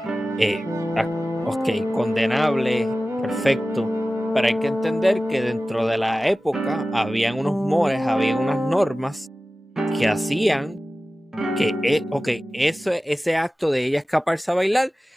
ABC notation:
X:1
M:4/4
L:1/8
Q:"Swing" 1/4=74
K:Am
V:1 name="Saxophone section"
[C,G,DAB]8- | [C,G,DAB]8 | z8 | z8 |]
V:2 name="Hollow-body jazz guitar"
[A,,G,D]8 | [A,,G,CD]8 | [A,,G,CD]4 [G,CD]4 | [E,A,DG]4 [A,,G,^C^F]4 |]
V:3 name="Trombone"
z E,2 C A,3 B, | A,6- A, z | z2 G, C3 z2 | z8 |]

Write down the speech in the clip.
eh, ok, condenable, perfecto, pero hay que entender que dentro de la época habían unos mores, habían unas normas que hacían que, eh, ok, ese, ese acto de ella escaparse a bailar